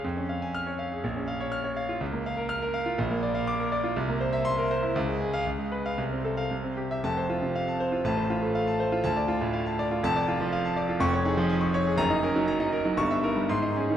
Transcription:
0.04 F2
0.17 C#4
0.29 F5
0.42 G#5
0.54 F6
0.67 C#5
0.79 F5
0.92 G#4
1.04 A#1
1.15 C#4
1.28 F5
1.40 C#5
1.52 F6
1.64 C#5
1.77 F5
1.89 F4
2.00 C#2
2.12 A#3
2.26 F5
2.37 A#4
2.49 F6
2.62 A#4
2.74 F5
2.86 F4
2.98 A#1
3.11 A#3
3.23 D5
3.35 F5
3.47 D6
3.60 A#4
3.72 D5
3.84 F4
3.96 C2
4.08 A#3
4.21 C5
4.33 E5
4.45 C6
4.58 A#4
4.71 C5
4.83 E4
4.96 C#2
5.08 G#3
5.20 G#4
5.34 F5
5.47 C#2
5.59 G#3
5.72 B4
5.86 F5
5.98 C2
6.12 C4
6.25 A4
6.37 F5
6.51 C2
6.64 C4
6.77 G4
6.91 E5
7.03 F1 F2 A5
7.17 C5
7.30 F4
7.42 C3
7.56 F5
7.68 A5
7.80 C5
7.92 F4
8.04 A1 A2 A5
8.17 C5
8.30 F4
8.42 A3
8.55 F5
8.67 A5
8.80 C5
8.92 F4
9.04 D2 A5
9.17 D5
9.28 F4
9.41 A2
9.53 F5
9.66 A5
9.79 D5
9.91 F4
10.03 F1 F2 A5
10.16 D5
10.28 F4
10.41 F3
10.53 F5
10.65 A5
10.77 D5
10.89 F4
10.99 F1 F2 C#6
11.13 C#5
11.25 D#4 G#4
11.37 F3
11.49 G#5
11.61 C#6
11.74 C#5
11.86 G#4
11.97 F#1 F#2 A#5
12.10 D#4 D#5
12.23 C#4 A#4
12.35 F#3 D#4
12.48 A#5
12.60 D#4 D#5
12.73 A#4
12.85 F#3 D#4
12.97 G1 G2 C#6
13.11 E5
13.24 D#4 A#4
13.36 G3
13.49 G#2 C6
13.62 D#4 D#5
13.76 C#4 G#4
13.90 D#3 D#4

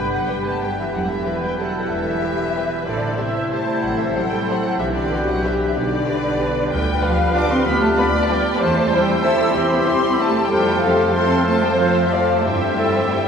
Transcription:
Already playing: G1 D3 G3 B3 G4 B4 G5 G6
0.11 F#3 F#5
0.27 G3 G4 B4 G5
0.44 A3 A5
0.61 G3 G4 B4 G5
0.78 E3 E5
0.93 E1 B2 F#3 G3 B3 E4 B4 F#5 G6
1.08 E3 E5
1.25 G4 B4
1.42 G3 G5
1.58 F#3 G4 A4 B4 F#5
1.90 E1 E3 E5
2.22 G4 B4
2.56 G4 B4
2.86 A1 A2 D3 G3 C4 E4 A4 C5 D5 G6
3.17 C3 G4 C5 E5
3.51 A3 G4 C5 A5
3.82 A1 F#3 A4 F#5
3.98 E3 E5
4.14 F#3 G4 C5 F#5
4.30 G3 G5
4.46 F#3 G4 C5 F#5
4.79 B1 B2 E3 G3 D4 G4 B4 E5 G6
4.94 D3 D5
5.11 F#4 G4 B4
5.28 F#3 F#5
5.44 E3 B3 G4 B4 E5
5.75 B1 D3 D5
6.06 G4 B4
6.38 G4 B4
6.71 D2 D3 G3 B3 F4 G4 B4 G5 F6
7.02 F3 F4 B4 F5
7.35 D4 F4 B4 D6
7.51 C4 C6
7.65 D2 B3 G4 B5
7.81 A3 A5
7.96 B3 F4 B4 D5 B5
8.22 A3 A5
8.29 G3 F4 B4 G5
8.53 B3 B5
8.60 E2 C3 G3 A3 C4 E4 G4 C5 A5 E6
8.91 G3 E4 C5 G5
9.23 E4 A4 C5 E6
9.55 E2 C4 G4 C6
9.70 B3 B5
9.86 C4 E4 C5 C6
10.12 B3 B5
10.20 A3 E4 C5 A5
10.43 G3 G5
10.50 F2 C3 G3 A3 C4 F4 A4 C5 G5 F6
10.82 C3 F3 A3 C4 F4 A4 C5 F5
11.14 C3 A3 C4 F4 A4 C5 C6
11.45 C3 A3 C4 F4 A4 C5 A5
11.62 G3 G5
11.78 C3 F3 A3 C4 F4 A4 C5 F5
12.04 E3 E5
12.11 C3 F3 A3 C4 F4 A4 C5 D5 F5
12.37 A3 A5
12.44 G2 G3 C4 E4 G4 C5 E5 G5 E6
12.79 A4
13.15 G4

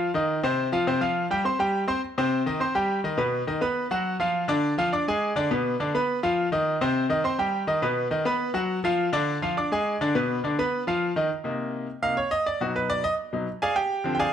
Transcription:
0.14 D#3 D#4 D#5
0.43 C3 C4 C5
0.72 F3 F4 F5
0.87 C3 C4 C5
1.01 F3 F4 F5
1.31 G3 G4 G5
1.45 C4 C5 C6
1.59 G3 G4 G5
1.88 C4 C5 C6
2.18 C3 C4 C5
2.46 D#3 D#4 D#5
2.60 C4 C5 C6
2.75 G3 G4 G5
3.04 D#3 D#4 D#5
3.18 B2 B3 B4
3.47 D#3 D#4 D#5
3.61 B3 B4 B5
3.91 F#3 F#4 F#5
4.20 F3 F4 F5
4.48 D3 D4 D5
4.78 F3 F4 F5
4.92 D4 D5 D6
5.08 G#3 G#4 G#5
5.36 D3 D4 D5
5.51 B2 B3 B4
5.80 D3 D4 D5
5.95 B3 B4 B5
6.23 F3 F4 F5
6.52 D#3 D#4 D#5
6.81 C3 C4 C5
7.09 D#3 D#4 D#5
7.24 C4 C5 C6
7.39 G3 G4 G5
7.67 D#3 D#4 D#5
7.82 B2 B3 B4
8.11 D#3 D#4 D#5
8.25 B3 B4 B5
8.54 F#3 F#4 F#5
8.84 F3 F4 F5
9.13 D3 D4 D5
9.42 F3 F4 F5
9.57 D4 D5 D6
9.72 G#3 G#4 G#5
10.01 D3 D4 D5
10.15 B2 B3 B4
10.44 D3 D4 D5
10.59 B3 B4 B5
10.87 F3 F4 F5
11.16 D#3 D#4 D#5
11.44 C3 A#3 D#4
12.02 C3 A#3 D#4 F5
12.17 C#5
12.31 D#5
12.46 D5
12.61 B2 F#3 D#4 F#4
12.76 B4
12.90 D5
13.04 D#5
13.33 B2 F#3 D#4
13.62 G#4 D5 F5 G#5
13.76 G4 G5
14.04 D3 F3 C4
14.15 G5
14.19 G#4 D5 F5 G#5

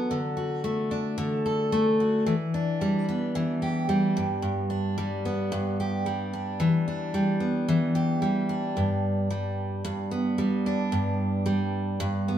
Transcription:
Already playing: F#3 B3 D4 A4
0.11 D3
0.37 F#4
0.64 A3
0.91 D4
1.18 D3
1.46 A4
1.72 A3
2.00 F#4
2.26 E3
2.54 D4
2.81 G3
3.09 B3
3.35 E3
3.62 G4
3.89 G3
4.17 G2
4.42 G2
4.70 D4
4.98 G3
5.25 B3
5.52 G2
5.80 G4
6.06 G3
6.33 D4
6.60 E3
6.88 D4
7.14 G3
7.40 B3
7.68 E3
7.95 G4
8.22 G3
8.49 D4
8.77 G2
9.30 G3
9.85 G2
10.11 B3
10.38 G3
10.66 D4
10.92 G2
11.46 G3
12.00 G2
12.28 B3

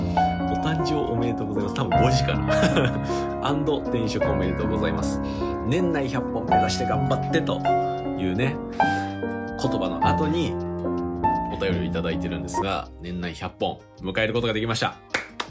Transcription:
Already playing: A#1 A#3 C#4 F4 D#5 F5
0.00 F2
0.17 F#5
0.40 C#4
0.79 F4
1.17 C#4
1.56 A#3
1.92 C#2 F5
2.33 G#2
2.48 D#5
2.71 C#4
3.09 F4
3.48 C#4
3.86 B3
4.21 C#2 C#5
4.63 G#2
5.02 C#4
5.41 F4
5.79 C#4
6.17 B3
6.48 F#2 F#5
6.93 C#3
7.30 C#4
7.65 F#4 F5
8.05 C#4
8.43 A#3
8.80 G2 G5
9.23 A#3
9.64 C4 E4
10.02 F2 A5
10.45 F3
10.84 C4 F4
11.23 A#1 A5
11.69 F2
12.12 C#4
12.54 F4 A#5

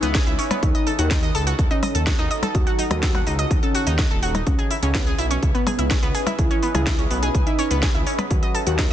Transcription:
Already playing: C#4 G#4 B4 D#5 E5, downlifter
0.03 C#2 B3 B4, closed hi-hat
0.15 G#4 G#5, kick, snare, closed hi-hat
0.27 C#2 E4 E5, closed hi-hat
0.39 C#4 C#5, open hi-hat
0.51 B3 B4, closed hi-hat, percussion blips
0.63 D#2 D#4 F#4 A4, kick, closed hi-hat
0.75 D#5 D#6, closed hi-hat
0.87 A4 A5, open hi-hat
0.99 D#2 D#4 F#4 F#5, closed hi-hat
1.11 D#4 D#5, kick, snare, closed hi-hat
1.23 D#5 D#6, closed hi-hat
1.35 C#2 A4 A5, open hi-hat
1.47 F#4 F#5, closed hi-hat
1.59 D#2, kick, closed hi-hat
1.71 C#4 D#4 D#5, closed hi-hat
1.83 D#5 D#6, open hi-hat, percussion blips
1.95 D#2 A4 A5, closed hi-hat
2.07 F#4 F#5, kick, snare, closed hi-hat
2.19 D#2 D#4 D#5, closed hi-hat
2.31 D#5 D#6, open hi-hat
2.43 A4 A5, closed hi-hat, percussion blips
2.55 D#2 F#4, kick, closed hi-hat
2.67 F#4 F#5, closed hi-hat
2.79 D#4 D#5, open hi-hat
2.91 D#2 F#4 D#5 D#6, closed hi-hat, percussion blips
3.03 A4 A5, kick, snare, closed hi-hat
3.15 F#4 F#5, closed hi-hat, percussion blips
3.27 C#2 D#4 D#5, open hi-hat
3.39 D#5 D#6, closed hi-hat
3.51 D#2, kick, closed hi-hat
3.63 C#4 A4 A5, closed hi-hat
3.75 F#4 F#5, open hi-hat
3.87 D#2 D#4 D#5, closed hi-hat
3.99 D#5 D#6, kick, snare, closed hi-hat
4.11 D#1 A4 A5, closed hi-hat
4.23 F#4 F#5, open hi-hat
4.35 D#4 D#5, closed hi-hat, percussion blips
4.47 C#2 C#4 G#4 B4 D#5 E5, kick, closed hi-hat
4.59 G#4 G#5, closed hi-hat
4.71 E4 E5, open hi-hat
4.83 C#2 C#4 C#5, closed hi-hat
4.95 B3 B4, kick, snare, closed hi-hat
5.07 G#4 G#5, closed hi-hat
5.19 B1 E4 E5, open hi-hat
5.31 C#4 C#5, closed hi-hat
5.43 C#2, kick, closed hi-hat
5.55 B3 B4, closed hi-hat
5.67 G#4 G#5, open hi-hat, percussion blips
5.79 C#2 E4 E5, closed hi-hat
5.91 C#4 C#5, kick, snare, closed hi-hat
6.03 C#2 B3 B4, closed hi-hat
6.15 G#4 G#5, open hi-hat
6.27 E4 E5, closed hi-hat, percussion blips
6.38 C#2 E4, kick, closed hi-hat
6.51 C#4 C#5, closed hi-hat
6.63 B3 B4, open hi-hat
6.74 C#2 E4 G#4 G#5, closed hi-hat, percussion blips
6.87 E4 E5, kick, snare, closed hi-hat
6.99 C#4 C#5, closed hi-hat
7.11 B1 B3 B4, open hi-hat
7.23 G#4 G#5, closed hi-hat
7.35 C#2, kick, closed hi-hat
7.47 D#4 E4 E5, closed hi-hat
7.59 C#4 C#5, open hi-hat
7.71 C#2 B3 B4, closed hi-hat
7.83 G#4 G#5, kick, snare, closed hi-hat
7.95 C#2 E4 E5, closed hi-hat
8.07 C#4 C#5, open hi-hat
8.19 B3 B4, closed hi-hat, percussion blips
8.31 D#2 D#4 F#4 A4, kick, closed hi-hat
8.43 D#5 D#6, closed hi-hat
8.55 A4 A5, open hi-hat
8.67 D#2 F#4 F#5, closed hi-hat
8.79 D#4 D#5, kick, snare, closed hi-hat

